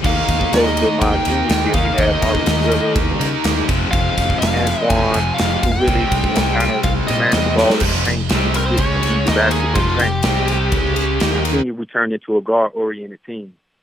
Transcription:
<<
  \new Staff \with { instrumentName = "Lead electric guitar" } { \time 4/4 \key f \minor \tempo 4 = 124 f''4 ees''4 g''4. f''8 | ees''8 ees''4. r2 | f''4 f''4 aes''4 f''8. g''16~ | g''2 f''8 ees''4 r8 |
r4. bes'16 c''16 des''4 ees''16 c''16 aes'8 | f'8 g'2. r8 | }
  \new Staff \with { instrumentName = "Distorted electric guitar" } { \clef bass \time 4/4 \key f \minor <ees bes ees'>2~ <ees bes ees'>8 <ees bes ees'>8 <ees bes ees'>4 | <ees bes ees'>2~ <ees bes ees'>8 <ees bes ees'>8 <ees bes ees'>8 <f, c f>8~ | <f, c f>2 <f, c f>8 <f, c f>4 r8 | <c g c'>2~ <c g c'>8 <c g c'>8 <c g c'>4 |
<f, c f>8 <f, c>8 <c g c'>4 <des aes des'>4 <ees bes ees'>4 | <f, c f>8 <f, c>8 <c g c'>4 <des aes des'>4 <ees bes ees'>4 | }
  \new Staff \with { instrumentName = "Overdriven electric guitar" } { \clef bass \time 4/4 \key f \minor <ees bes ees'>2.~ <ees bes ees'>8 <ees bes ees'>8 | <ees bes ees'>2.~ <ees bes ees'>8 <f, c f>8~ | <f, c f>2. <f, c f>8 r8 | <c g c'>2.~ <c g c'>8 <c g c'>8 |
<f, c f>8 <f, c>8 <c g c'>4 <des aes des'>4 <ees bes ees'>4 | <f, c f>8 <f, c>8 <c g c'>4 <des aes des'>4 <ees bes ees'>4 | }
  \new Staff \with { instrumentName = "Picked electric bass" } { \clef bass \time 4/4 \key f \minor ees,8 ees,8 ees,4 ees,8 ees,8 ees,8 ees,8 | ees,8 ees,8 ees,4 ees,8 des8 ees,8 f,,8 | f,,8 f,,8 f,,4 f,,8 f,,8 f,,8 f,,8 | c,8 c,8 c,4 c,8 bes,8 e,4 |
f,,8 f,,8 c,4 des,4 ees,4 | f,,8 f,,8 c,4 des,4 ees,4 | }
  \new DrumStaff \with { instrumentName = "Drums" } \drummode { \time 4/4 <cymc bd>8 <bd cymr>16 bd16 <cymr sn>16 sn16 cymr8 <bd cymr>8 cymr8 <cymr sn>8 <bd cymr>8 | <bd cymr>8 <bd cymr>16 bd16 <cymr sn>16 sn16 cymr8 <bd cymr>8 cymr8 <cymr sn>8 <bd cymr>8 | <bd cymr>8 <bd cymr>16 bd16 <cymr sn>16 sn16 cymr8 <bd cymr>8 cymr8 <cymr sn>8 <bd cymr>8 | <bd cymr>8 <bd cymr>16 bd16 <cymr sn>8 cymr8 <bd cymr>8 cymr8 <cymr sn>8 sn16 sn16 |
<cymc bd>16 sn16 cymr8 <cymr sn>8 cymr8 <bd cymr>8 cymr8 <cymr sn>8 cymr8 | <bd cymr>8 cymr8 <cymr sn>8 cymr8 <bd cymr>8 cymr8 <cymr sn>8 cymr8 | }
>>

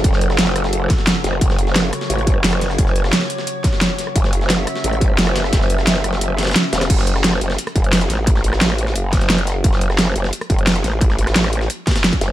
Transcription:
<<
  \new Staff \with { instrumentName = "Synth drone" } { \time 4/4 \key fis \minor \tempo 4 = 175 << { a'1 | cis''1~ | cis''1 | e''1~ |
e''1 | r1 | r1 | r1 |
r1 | } \\ { <cis fis fis'>1~ | <cis fis fis'>1~ | <cis fis fis'>1~ | <cis fis fis'>1~ |
<cis fis fis'>1 | r1 | r1 | r1 |
r1 | } >> }
  \new Staff \with { instrumentName = "Wobble bass" } { \clef bass \time 4/4 \key fis \minor fis,,4 fis,,4. r4 fis,,8 | fis,,4. r8 a,,4 fis,,4 | fis,,4 r2. | fis,,4. r8 a,,4 fis,,4 |
fis,,4 fis,,8 fis,,4. r8 e,,8 | fis,,4. fis,,8 r8 fis,,4 a,,8~ | a,,2 fis,,2 | fis,,4. fis,,8 r8 fis,,4 a,,8~ |
a,,2 r4. fis,,8 | }
  \new DrumStaff \with { instrumentName = "Drums" } \drummode { \time 4/4 <hh bd>16 sn16 hh16 <ss sn>16 <hh sn>16 sn16 <hh ss>16 sn16 hh8 <hh bd sn>16 sn16 <hh sn>8 <hh sn>16 ss16 | <hh bd>16 sn16 hh16 sn16 <hh sn>8 <hh ss>16 sn16 hh16 hh16 <hh bd>8 <hh hho sn>16 <hh ss>16 <hh sn>16 <ss sn>16 | <hh bd>16 sn16 hh16 <ss sn>16 <hh sn>16 sn16 hh16 sn16 hh8 <hh bd sn>16 sn16 <hh sn>8 <hh sn>16 ss16 | <hh bd>16 sn16 hh16 sn16 <hh sn>8 <hh ss>16 sn16 hh16 hh16 <hh bd>8 <hh hho sn>16 <hh ss>16 <hh sn>16 <ss sn>16 |
<hh bd sn>16 sn16 hh16 <ss sn>16 <hh sn>16 sn16 <hh ss>16 sn16 hh8 <hh sn>32 <hh sn>32 <hh sn>32 <hh sn>32 <hh sn>8 <hh sn>16 <hh ss sn>16 | <cymc hh bd>16 sn16 hh16 <ss sn>16 <hh sn>16 ss16 hh16 sn16 hh16 <hh ss>16 <hh bd>16 hh16 <hh hho sn>16 hh16 <hh sn>8 | <hh bd>16 sn16 hh16 <ss sn>16 <hh sn>16 <ss sn>16 hh16 sn16 hh8 <hh bd sn>16 <hh sn>16 <hh sn>16 hh16 <hh sn>8 | <hh bd>16 sn16 hh16 <ss sn>16 <hh sn>16 ss16 hh16 sn16 hh16 <hh ss>16 <hh bd>16 hh16 <hh hho sn>16 hh16 <hh sn>8 |
<hh bd>16 sn16 hh16 <hh ss sn>16 <hh sn>16 <ss sn>16 hh16 sn16 hh8 <hh bd sn>32 <hh sn>32 <hh sn>16 <hh sn>16 <hh bd>16 <hh sn>8 | }
>>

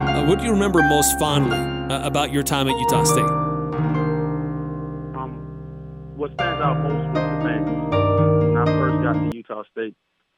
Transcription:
<<
  \new Staff \with { instrumentName = "Harp" } { \time 4/4 \key c \minor \tempo 4 = 78 <f'' f'''>4 <g'' g'''>4 <f'' f'''>4. <bes' bes''>8 | <d'' d'''>4 <c'' c'''>2. | <d'' f''>4 <c'' ees''>4 <bes' d''>4 <c'' ees''>4 | }
  \new Staff \with { instrumentName = "Harp" } { \time 4/4 \key c \minor << { <des, aes c' cis' f'>2 <des, aes c' f'>2 | <c, ees bes d'>4 <c, ees bes d'>2.~ | <c, ees bes d'>1 | } \\ { r1 | r1 | \tuplet 3/2 { c,8 ees8 bes8 d'8 ees'8 bes8 g,8 ees8 bes8 d'8 ees'8 bes8 } | } >> }
>>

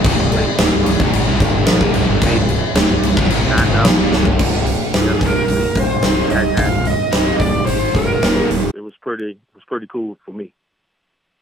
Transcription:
<<
  \new Staff \with { instrumentName = "Lead electric guitar" } { \time 4/4 \key c \minor \tempo 4 = 110 r1 | r1 | r4 aes'8 bes'4 c''4 ees''8 | f''8 ees''4 d''8 c''8 bes'4 r8 | }
  \new Staff \with { instrumentName = "Analog synth pad" } { \time 4/4 \key c \minor <c' g' d''>1~ | <c' g' d''>1 | r1 | r1 | }
  \new Staff \with { instrumentName = "Distorted electric guitar" } { \clef bass \time 4/4 \key c \minor <c, g,>16 <c, g,>8 r16 <d, a,>16 <c, g,>16 <c, g,>16 <c, g,>16 <aes, ees>16 <c g>16 <aes, ees>16 <g, d>16 <bes, f>16 <ees, bes,>16 <c, g,>16 <g, d>16 | <c, g,>16 <c, g,>8 r16 <d, a,>16 <c, g,>16 <c, g,>16 <c, g,>16 <aes, ees>16 <c g>16 <aes, ees>16 <g, d>16 <bes, f>16 <ees, bes,>16 <c, g,>16 <g, d>16 | r1 | r1 | }
  \new Staff \with { instrumentName = "Overdriven electric guitar" } { \clef bass \time 4/4 \key c \minor <c, g,>16 <c, g,>8 r16 <d, a,>16 <c, g,>16 <c, g,>16 <c, g,>16 <aes, ees>16 <c g>16 <aes, ees>16 <g, d>16 <bes, f>16 <ees, bes,>16 <c, g,>16 <g, d>16 | <c, g,>16 <c, g,>8 r16 <d, a,>16 <c, g,>16 <c, g,>16 <c, g,>16 <aes, ees>16 <c g>16 <aes, ees>16 <g, d>16 <bes, f>16 <ees, bes,>16 <c, g,>16 <g, d>16 | <c, g, c>8 <c, g,>8 <c, g,>8 <c, g, c>8 <c, g,>8 <c, g,>8 <c, g, c>8 <c, g,>8 | <c, g,>8 <c, g,>8 <c, g, c>8 <c, g,>8 <aes, ees aes>8 <aes, ees aes>8 <ees, bes, ees>8 <ees, bes,>8 | }
  \new Staff \with { instrumentName = "Fingered electric bass" } { \clef bass \time 4/4 \key c \minor c,,16 c,,8 r16 d,,16 c,,16 c,,16 c,,16 aes,,16 c,16 aes,,16 g,,16 bes,,16 ees,,16 c,,16 g,,16 | c,,16 c,,8 r16 d,,16 c,,16 c,,16 c,,16 aes,,16 c,16 aes,,16 g,,16 bes,,16 ees,,16 c,,16 g,,16 | c,,4 c,,8 c,,8 c,,8 bes,,8 c,,8 c,,8 | c,,4 c,,8 c,,8 aes,,8 f,,8 ees,,8 ees,,8 | }
  \new DrumStaff \with { instrumentName = "Drums" } \drummode { \time 4/4 <cymc bd>8 cymc8 <cymc sn>8 cymc16 bd16 cymc8 <cymc bd>8 <cymc sn>16 bd16 cymc8 | <cymc bd>8 cymc8 <cymc sn>8 cymc16 bd16 cymc8 <cymc bd>8 <cymc sn>8 sn16 tomfh16 | <cymc bd>8 hho8 <hho sn>8 <hho bd>8 hho8 <hho bd>8 <hho sn>8 hho8 | <hho bd>8 hho8 <hho sn>8 <hho bd>8 hho8 <hho bd>8 <hho sn>8 hho8 | }
>>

